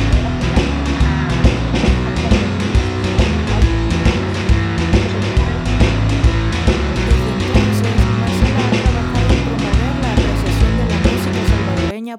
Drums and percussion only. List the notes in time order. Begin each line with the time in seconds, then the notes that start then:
0.12 kick, snare, ride
0.41 snare, ride
0.56 kick, snare, ride
0.85 snare, ride
1.00 kick, snare, ride
1.29 snare, ride
1.44 kick, snare, ride
1.74 snare
1.84 snare
1.88 kick, snare, ride
2.16 snare, ride
2.31 kick, snare, ride
2.60 snare, ride
2.75 kick, snare, ride
3.04 snare, ride
3.18 kick, snare, ride
3.47 snare, ride
3.62 kick, snare, ride
3.90 snare, ride
4.05 kick, snare, ride
4.34 snare, ride
4.49 kick, snare, ride
4.78 snare, ride
4.93 kick, snare, ride
5.22 snare, ride
5.37 kick, snare, ride
5.65 snare, ride
5.80 kick, snare, ride
6.09 snare, ride
6.24 kick, snare, ride
6.52 snare, ride
6.67 kick, snare, ride
6.96 snare, ride
7.10 kick, snare, ride
7.40 snare, ride
7.54 kick, snare, ride
7.84 snare, ride
7.98 kick, snare, ride
8.27 snare, ride
8.42 kick, snare
8.57 snare
8.72 snare
8.86 kick, snare, ride
9.15 snare, ride
9.29 kick, snare, ride
9.59 snare, ride
9.73 kick, snare, ride
10.03 snare, ride
10.17 kick, snare, ride
10.46 snare, ride
10.60 kick, snare, ride
10.89 snare, ride
11.04 kick, snare, ride
11.33 snare, ride
11.47 kick, snare, ride
11.77 snare, ride